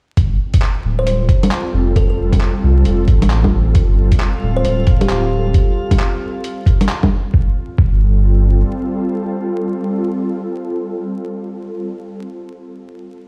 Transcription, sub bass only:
0.17 G1
0.84 D1
1.73 F1
2.63 C2
2.86 F1
3.08 A1
3.75 G1
4.43 D1
4.65 D1
7.34 G1
7.78 G1

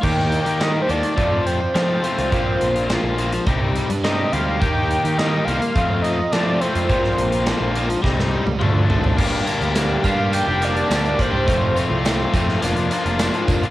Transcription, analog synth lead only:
0.04 G5 D6
0.62 D#5 A#5
0.82 C5 G5
0.90 D5 A5
1.46 C5 G5
1.74 C5 G5
2.04 C5 G5
4.04 D#5 A#5
4.32 F5 C6
4.60 G5 D6
5.18 D#5 A#5
5.45 F5 C6
6.02 D#5 A#5
6.32 D5 A5
6.60 C5 G5
10.05 F5 C6
10.34 G5 D6
10.64 D5 A5
11.21 C5 G5

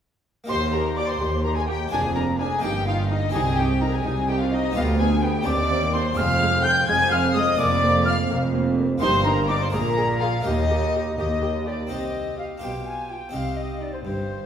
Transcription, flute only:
0.49 C6
0.72 A#5
0.97 D6
1.08 C6
1.44 A#5
1.56 G#5
1.67 G5
1.91 G#5
2.15 A#5
2.39 G#5
2.62 G5
2.86 F5
3.09 D#5
3.33 G#5
3.57 G5
3.81 A#5
3.93 G#5
4.28 G5
4.40 F5
4.51 D#5
4.75 F5
4.99 G#5
5.23 G5
5.46 D6
5.93 C6
6.17 F6
6.64 G6
6.88 G#6
7.12 F6
7.35 D#6
7.59 D6
8.06 F6
9.01 C6
9.25 A#5
9.49 D6
9.60 C6
9.72 A#5
10.21 F5
10.45 D#5
11.18 D#5
11.67 D5
11.91 D#5
12.39 F5
12.63 G5
12.86 G#5
13.10 G5
13.34 F5
13.57 D#5
13.81 D5
13.93 C5
14.04 C5

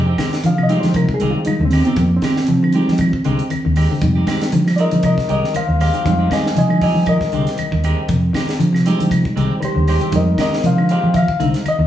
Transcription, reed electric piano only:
0.46 F5
0.63 D#5
0.69 G3 G#3 D#4
0.80 C5
0.96 A#4
1.14 G#4
1.30 F4
1.45 G3 G#3 D#4
1.65 C4
1.82 B3
2.00 A#3
2.16 C4
2.73 G3 G#3 D#4
4.01 G3 G#3 D#4
4.76 D5
4.80 A#4 D#5
5.05 A#4 D#5
5.30 A#4 D#5
5.56 C5 F5
5.81 C5 F5
6.04 G3 G#3 D#4 C5 F5
6.33 D#5 G#5
6.58 D#5 G#5
6.83 D#5 G#5
7.08 A#4 D#5
8.85 G3 G#3 D#4
9.60 G4 B4
9.65 C5
9.89 G4 C5
10.13 G3 G#3 D#4 A#4 D#5
10.40 A#4 D#5
10.66 C5 F5
10.91 C5 F5
11.14 E5 F5
11.40 G3 G#3 D#4
11.68 D#5

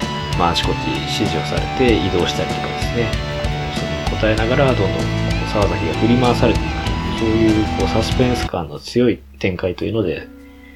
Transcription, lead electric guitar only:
0.01 B5
0.34 A5
0.65 A5
0.97 F#5
1.57 G5
1.89 F#5
2.19 F#5
2.83 E5
3.13 D5
3.46 F#5
3.77 E5
4.08 F#5
4.40 E5
4.72 E5
5.32 A5
5.95 G5
6.24 A5
6.73 G5
6.85 B5
7.17 E5
7.47 G5
8.10 F#5

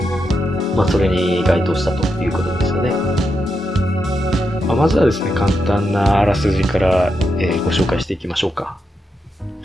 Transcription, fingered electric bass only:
0.00 F1
0.30 F#1
0.73 F#1
0.88 C#2
1.46 F#2
1.73 C#2
2.03 A1
2.31 F1
2.61 F#1
3.03 F#1
3.18 C#2
3.76 F#2
4.04 C#2
4.33 A1
4.60 E1
5.34 E1
5.48 E1
6.06 B1
6.35 D2
6.63 B1
6.92 D#1
7.21 E1
7.65 E1
7.79 B1

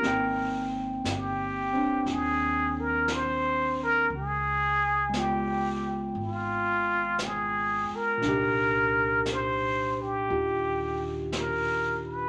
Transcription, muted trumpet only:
Already playing: A#4
1.10 G4
2.12 G#4
2.80 A#4
3.13 C5
3.83 A#4
4.16 G#4
5.19 G4
6.23 F4
7.26 G#4
7.95 A#4
9.32 C5
10.02 G4
11.38 A#4
12.07 B4

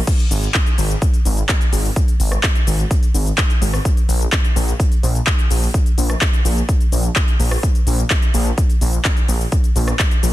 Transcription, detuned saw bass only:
0.31 G#1
0.78 G#1
1.25 G#1
1.73 G#1
2.20 G#1
2.67 G#1
3.14 G#1
3.62 G#1
4.09 A#1
4.56 A#1
5.03 A#1
5.51 A#1
5.98 A#1
6.45 A#1
6.92 A#1
7.40 A#1
7.87 A#1
8.34 A#1
8.81 A#1
9.29 A#1
9.76 A#1
10.23 A#1

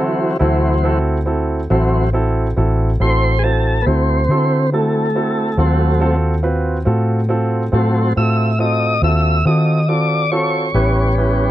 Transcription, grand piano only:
Already playing: C4 E4 F#4 A4
0.39 C4 E4 F#4 A4
0.84 C4 E4 F#4 A4
1.26 C4 E4 F#4 A4
1.70 C4 E4 F#4 A4
2.13 C4 E4 F#4 A4
2.56 C4 E4 F#4 A4
3.00 C4 E4 F#4 A4
3.43 C4 E4 F#4 C5
3.86 C4 E4 F#4 A4
4.30 C4 E4 F#4 A4
4.72 C4 E4 F#4 A4
5.15 C4 E4 F#4 A4
5.57 C4 F4 F#4 A4
6.00 C4 F4 F#4 A4
6.43 C4 F4 F#4 B4
6.85 C4 F4 F#4 A4
7.29 C4 F4 F#4 A4
7.72 C4 F4 F#4 A4
8.16 C4 F4 F#4 A4
8.59 C4 F4 F#4 A4
9.02 C4 F4 F#4 A4
9.45 C4 F4 F#4 A4
9.88 C4 F4 F#4 A4
10.32 C4 F4 F#4 A4
10.74 C#4 E4 G4 B4
11.18 C#4 E4 G4 B4

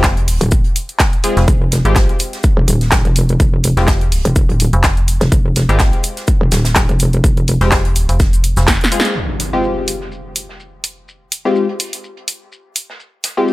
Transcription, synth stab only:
Already playing: G#3 C4 F4 G4
1.24 G#3 C4 F4 G#4
1.85 G#3 C4 F4 G4
3.77 G#3 C4 F4 G4
5.69 G#3 C4 F4 G4
7.61 G#3 C4 F4 G4
8.92 G#3 C4 F4 G#4
9.53 G#3 C4 F4 G4
11.45 G#3 C4 F4 G4
13.37 G#3 C4 F4 G4

